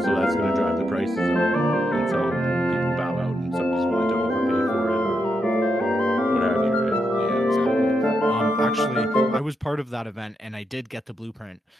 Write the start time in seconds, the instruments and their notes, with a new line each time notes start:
0.03 bassoon E2, french horn G3, clarinet C4, oboe G5, flute A#5
0.23 french horn A#3, clarinet E4, oboe F5
0.41 french horn G3, clarinet C4, oboe E5
0.60 french horn A#3, clarinet E4
0.79 french horn G3, clarinet C4, flute G5
0.98 french horn A#3, clarinet E4
1.16 bassoon F2, french horn F3, clarinet C4, oboe A4, flute A5
1.35 french horn A3, clarinet F4, oboe C5
1.53 bassoon A#2, french horn D3, clarinet A#3, oboe D5, flute A#5
1.73 french horn G3, clarinet D4, oboe C5
1.92 bassoon C3, french horn G3, clarinet A#3, oboe A4
2.12 french horn E3, clarinet C4, oboe G4
2.31 bassoon F2, french horn C3, clarinet A3, oboe F4, flute A5
2.52 french horn F3, clarinet C4
2.73 french horn C3, clarinet A3
2.93 french horn F3, clarinet C4
3.13 french horn C3, clarinet A3
3.33 french horn F3, clarinet C4
3.53 bassoon F2, french horn C4, clarinet F4, oboe F5, flute A5
3.72 flute A#5
3.91 bassoon A2, french horn A3, clarinet F4, oboe F5, flute C6
4.11 french horn A#3
4.29 bassoon G2, french horn C4, clarinet E4, oboe G5, flute C6
4.48 flute E6
4.67 bassoon A2, french horn A3, clarinet F4, oboe F5, flute D6
4.87 flute C6
5.05 bassoon A#2, french horn G3, clarinet G4, oboe E5
5.25 flute A#5
5.42 bassoon A2, french horn A3, clarinet F4, oboe D5, flute F5
5.62 oboe C5
5.80 bassoon G2, french horn A#3, clarinet G4, oboe G5, flute A#5
6.00 flute C6
6.17 bassoon A2, french horn C4, oboe F5, flute D6
6.37 french horn A#3
6.54 bassoon C3, french horn A3, oboe E5, flute D6
6.73 flute F6
6.92 bassoon A#2, french horn G3, clarinet G4, flute E6
7.10 flute D6
7.29 bassoon C3, french horn A#3, oboe D5
7.47 flute C6
7.66 bassoon A2, french horn C4, clarinet A4, oboe C5, flute G5
8.03 bassoon D3, french horn A3, clarinet A4, oboe F5, flute A5
8.21 bassoon D3, french horn A3, clarinet A4, oboe F5, flute C6
8.40 bassoon D3, french horn A3, clarinet A4, oboe F5, flute D6
8.58 bassoon D3, french horn A3, clarinet A4, oboe F5
8.77 bassoon D3, french horn A3, clarinet A4, oboe F5, flute D6
8.95 bassoon D3, french horn A3, clarinet A4, oboe F5, flute F6
9.14 bassoon C3, french horn A3, clarinet A4, oboe E5, flute C6
9.32 bassoon C3, french horn A3, clarinet A4, oboe E5, flute D6